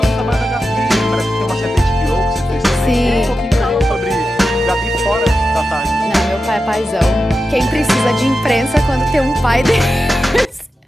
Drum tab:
HH |x-x-x-x-x-x-|x-x-x-x-x-x-|x-x-x-x-x-x-|x-x-x-x-x-x-|
SD |------o-----|------o-----|------o-----|------o-----|
BD |o-o---------|o-----------|o-o---------|o-----------|

HH |x-x-x-x-x-x-|x-x-x-------|
SD |------o-----|------oo-ooo|
BD |o-o---------|o-----------|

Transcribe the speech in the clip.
outros trabalhos da Gabi, parece que tem uma série da HBO que você fez também. Sim. Conta um pouquinho pra fala gente um sobre pouquinho. Gabi fora da tarde. assim. Não, meu pai é paizão. Quem precisa de imprensa quando tem um pai desse?